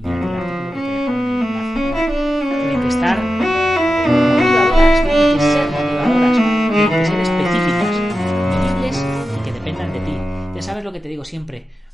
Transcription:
0.05 0.23 F2 medium
0.21 0.40 F#3 medium
0.38 0.75 F3 medium
0.75 1.09 C#4 medium
1.07 1.43 B3 medium
1.41 1.77 A3 medium
1.76 1.94 C#4 medium
1.95 2.12 E4 medium
2.10 2.44 D4 medium
2.42 2.76 C#4 medium
2.75 3.09 B3 medium
3.08 3.42 A3 medium
3.42 3.76 F#4 medium
3.76 4.09 E4 medium
4.06 4.37 B2 medium
4.06 4.39 D4 medium
4.40 4.72 F#4 medium
4.73 5.04 E4 medium
5.05 5.38 D4 medium
5.39 5.70 D3 medium
5.71 6.04 D3 medium
6.06 6.39 B3 medium
6.38 6.72 A3 medium
6.72 6.89 G#3 loud
6.90 7.08 E3 medium
7.06 7.43 F#3 medium
7.45 7.81 F3 medium
7.80 8.17 G#3 medium
8.16 8.86 F#2 medium
8.16 8.88 F#3 medium
8.90 9.27 C#3 medium
9.27 9.64 A2 soft
9.63 10.71 F#2 soft

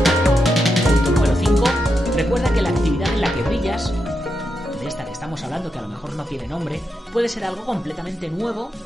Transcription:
0.00 0.26 D#3 medium
0.00 0.65 F#3 medium
0.00 0.45 A#3 medium
0.00 0.25 C#4 medium
0.00 0.05 D#4 medium
0.00 0.23 C5 medium
0.05 0.25 F2 loud
0.05 0.85 D#4 medium
0.05 0.23 A#4 medium
0.05 snare loud
0.05 clap loud
0.05 closed hi-hat medium
0.16 closed hi-hat medium
0.25 0.83 A#2 loud
0.25 0.85 C#4 medium
0.25 0.45 C#5 medium
0.25 0.43 C#5 medium
0.25 kick loud
0.25 closed hi-hat medium
0.37 closed hi-hat medium
0.45 0.85 A#3 loud
0.45 0.83 D#5 medium
0.45 snare medium
0.45 closed hi-hat medium
0.56 snare medium
0.65 0.85 F#3 medium
0.65 snare loud
0.76 snare loud
0.76 closed hi-hat soft
0.82 1.03 A#4 medium
0.82 closed hi-hat medium
0.85 1.15 A#1 loud
0.85 1.86 C#3 loud
0.85 kick loud
0.85 closed hi-hat medium
0.89 closed hi-hat medium
0.96 closed hi-hat medium
1.05 2.05 F3 medium
1.05 1.43 F4 medium
1.05 closed hi-hat medium
1.16 1.44 F2 loud
1.16 kick loud
1.16 closed hi-hat medium
1.25 2.04 A#3 medium
1.25 closed hi-hat medium
1.45 1.67 A#1 loud
1.45 1.84 C#4 medium
1.45 1.63 G#4 medium
1.45 kick medium
1.45 closed hi-hat medium
1.56 closed hi-hat medium
1.66 1.85 C#2 loud
1.66 2.66 A#4 medium
1.66 1.83 A#4 loud
1.66 snare loud
1.66 clap medium
1.66 closed hi-hat medium
1.76 closed hi-hat soft
1.85 2.43 A#1 loud
1.85 2.86 C#4 medium
1.85 2.03 C#5 medium
1.85 kick loud
1.85 closed hi-hat medium
1.97 closed hi-hat medium
2.05 2.84 A#3 medium
2.05 2.43 C5 medium
2.05 closed hi-hat medium
2.12 closed hi-hat medium
2.19 closed hi-hat medium
2.26 2.64 F3 medium
2.36 closed hi-hat medium
2.45 2.67 A#1 loud
2.45 3.46 C#3 medium
2.45 2.63 A#4 medium
2.45 kick loud
2.45 closed hi-hat medium
2.56 closed hi-hat soft
2.65 2.76 A#2 loud
2.65 3.65 F3 medium
2.65 3.03 F4 medium
2.65 closed hi-hat medium
2.76 2.98 A#1 loud
2.76 kick loud
2.76 closed hi-hat medium
2.85 3.64 A#3 medium
2.85 closed hi-hat medium
2.96 3.05 F2 medium
3.05 3.38 A#1 loud
3.05 3.44 C#4 medium
3.05 3.23 G#4 medium
3.05 kick loud
3.05 snare medium
3.05 clap medium
3.05 closed hi-hat medium
3.16 closed hi-hat medium
3.26 3.43 A#4 medium
3.26 4.06 C#5 medium
3.26 snare loud
3.26 clap medium
3.26 closed hi-hat medium
3.36 3.45 A#2 loud
3.36 closed hi-hat soft
3.46 3.84 C#2 loud
3.46 4.06 C#4 medium
3.46 3.63 C#5 medium
3.46 kick medium
3.46 closed hi-hat medium
3.57 closed hi-hat medium
3.66 4.06 A#3 medium
3.66 4.03 F5 medium
3.66 closed hi-hat medium
3.72 closed hi-hat medium
3.79 closed hi-hat medium
3.86 4.05 A#1 loud
3.86 4.06 F3 medium
3.86 kick loud
3.96 closed hi-hat medium
4.05 5.06 D#3 medium
4.05 4.23 D#5 medium
4.26 5.26 F#3 medium
4.26 4.63 A#4 medium
4.46 5.24 A#3 medium
4.65 5.04 C#4 medium
4.65 4.83 C#5 medium
4.86 5.86 D#4 medium
4.86 5.03 D#5 medium
5.06 6.06 C#4 medium
5.06 5.23 F#5 medium
5.26 6.04 A#3 medium
5.26 5.63 F5 medium
5.46 5.84 F#3 medium
5.66 6.66 D#3 medium
5.66 5.83 D#5 medium
5.86 6.86 F#3 medium
5.86 6.23 F#4 medium
6.06 6.84 A#3 medium
6.26 6.64 C#4 medium
6.26 6.43 G#4 medium
6.46 7.26 D#4 medium
6.46 6.63 A#4 medium
6.66 7.26 C#4 medium
6.66 6.83 C#5 medium
6.86 7.26 A#3 loud
6.86 7.23 D#5 medium
7.06 7.26 F#3 medium

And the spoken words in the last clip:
Punto número 5. Recuerda que la actividad en la que brillas, de esta que estamos hablando que a lo mejor no tiene nombre, puede ser algo completamente nuevo